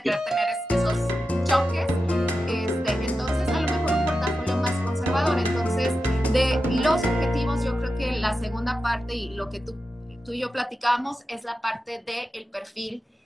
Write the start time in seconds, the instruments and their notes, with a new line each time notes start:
0.12 cuban tres D#5
0.31 cuban tres F5
0.70 analog synth bass A#1, nylon-string guitar F3 A#3 C#4 F4 C5, grand piano F3 F4, cuban tres C#5, high bongo, maracas
0.89 nylon-string guitar C#4 F4, high bongo, high timbale, maracas
1.10 grand piano C6, high bongo, high timbale, claves, maracas
1.29 analog synth bass F2, nylon-string guitar A#3 C#4 F4 C5, high bongo, maracas
1.49 grand piano F3 F4, cuban tres C#5, muted nylon-string guitar stroke, high bongo, high timbale, claves, maracas
1.69 grand piano A#3 A#4, high bongo, maracas
1.89 analog synth bass F2, nylon-string guitar A#3 C#4 F4 C5, high bongo, low bongo, high timbale, low timbale, maracas
2.08 grand piano F3 F4, nylon-string guitar A#3 C#4 F4 C5, cuban tres D#5, maracas
2.28 nylon-string guitar C3 D#3 A3 C4 F4, high bongo, high timbale, claves, maracas
2.48 grand piano A3 A4, nylon-string guitar A3 C4 F4, high bongo, maracas
2.68 grand piano C4 C5, high bongo, high timbale, maracas
2.88 analog synth bass C2, nylon-string guitar D#3 A3 C4 F4, grand piano A3 A4, high timbale, claves, maracas
3.08 muted nylon-string guitar stroke, high bongo, maracas
3.28 analog synth bass C#2, grand piano C4 C5, cuban tres D#5, high bongo, high timbale, maracas
3.47 analog synth bass D#2, nylon-string guitar D#3 A3 C4 F4, cuban tres F5, high bongo, low bongo, low timbale, maracas
3.67 nylon-string guitar D#3 A3 C4 F4, grand piano F#4 F#5, high timbale, claves, maracas
3.87 nylon-string guitar D#3 A#3 D#4 F#4, grand piano F#3 F#4, cuban tres F5, high bongo, maracas
4.07 nylon-string guitar A#3 D#4 F#4, cuban tres D#5, high bongo, high timbale, maracas
4.27 grand piano D#4 D#5, high bongo, high timbale, claves, maracas
4.46 analog synth bass F#2, nylon-string guitar A#3 D#4 F#4, cuban tres D#5, high bongo, maracas
4.66 grand piano F#3 F#4, muted nylon-string guitar stroke, high bongo, high timbale, claves, maracas
4.86 grand piano A#3 A#4, high bongo, maracas
5.05 analog synth bass F2, nylon-string guitar D#3 A#3 D#4 F#4, cuban tres D#5, high bongo, low bongo, high timbale, low timbale, maracas
5.25 grand piano F3 F4, nylon-string guitar A#3 D#4 F#4, cuban tres F5, maracas
5.44 nylon-string guitar C3 F3 A3 C4 F4, high bongo, high timbale, claves, maracas
5.64 grand piano A3 A4, nylon-string guitar A3 C4 F4, high bongo, maracas
5.85 grand piano C4 C5, high bongo, high timbale, maracas
6.04 analog synth bass C2, nylon-string guitar F3 A3 C4 F4, grand piano A3 A4, high bongo, high timbale, claves, maracas
6.24 muted nylon-string guitar stroke, high bongo, high timbale, maracas
6.38 high timbale
6.44 grand piano C4 C5, high bongo, maracas
6.51 low timbale
6.63 analog synth bass A#1, nylon-string guitar F3 A3 C4 F4, high bongo, low bongo, low timbale, maracas
6.78 low timbale
6.83 nylon-string guitar F3 A3 C4 F4, grand piano F4 F5, claves, maracas
6.91 low timbale
7.03 analog synth bass A#1, nylon-string guitar A#2 F3 A#3 C#4 F4 C5, grand piano A#3 F4 A#4 C5 F5, cuban tres A#5, low bongo, low timbale, claves, maracas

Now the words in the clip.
querer tener esos choques este, entonces, a lo mejor un portafolio más conservador. Entonces, de los objetivos, yo creo que la segunda parte y lo que tú, tú y yo platicábamos es la parte del el perfil.